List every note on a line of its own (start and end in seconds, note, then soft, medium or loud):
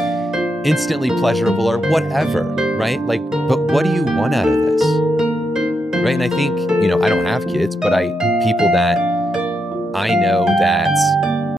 0.00 1.42 A#2 medium
0.00 1.05 F3 soft
0.00 0.70 D4 soft
0.00 0.19 A#4 medium
0.00 1.81 D5 medium
0.00 1.25 F5 medium
0.33 1.43 F4 medium
0.33 0.71 C5 medium
0.71 1.44 D4 soft
0.71 1.83 C5 medium
1.09 1.45 F3 medium
1.09 1.45 A#4 medium
1.46 3.64 G2 medium
1.46 3.32 A#4 medium
1.83 3.27 D3 soft
1.83 2.57 C5 medium
2.20 3.64 A#3 soft
2.20 4.05 D5 medium
2.57 3.65 G4 medium
2.57 4.56 C5 medium
2.94 3.66 D4 soft
3.31 3.67 D3 soft
3.31 4.50 A#4 medium
3.68 4.80 D#3 medium
3.68 4.06 G4 medium
4.05 5.17 A#3 medium
4.05 6.42 G4 medium
4.44 5.55 D#4 soft
4.44 4.87 A4 medium
4.81 5.90 D#3 medium
4.81 5.19 A#4 medium
5.18 5.91 A#3 soft
5.18 6.31 A#4 medium
5.55 5.93 D#4 soft
5.55 5.66 C5 medium
5.93 6.68 F3 medium
5.93 7.07 C5 medium
6.31 7.06 C4 soft
6.31 6.75 A#4 medium
6.69 7.44 F3 soft
6.69 8.88 A4 medium
7.07 7.83 C4 medium
7.07 9.05 C5 medium
7.46 8.19 F3 soft
7.82 8.20 C4 soft
7.82 9.02 D#5 medium
8.20 10.44 A#2 medium
8.20 8.59 F5 medium
8.59 10.06 F3 medium
8.59 10.08 F5 medium
8.96 10.43 D4 soft
8.96 9.34 D5 medium
9.34 10.44 A#4 medium
9.34 11.19 D5 loud
9.71 10.45 F4 medium
10.09 10.45 F3 soft
10.09 11.57 F5 medium
10.47 11.57 G2 medium
10.47 10.85 G5 medium
10.85 11.57 D3 medium
10.85 11.57 G5 medium
11.22 11.57 A#3 soft
11.22 11.57 D5 medium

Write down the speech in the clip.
instantly pleasurable or whatever, right? Like, but what do you want out of this? Right. And I think, you know, I don't have kids, but I, people that I know that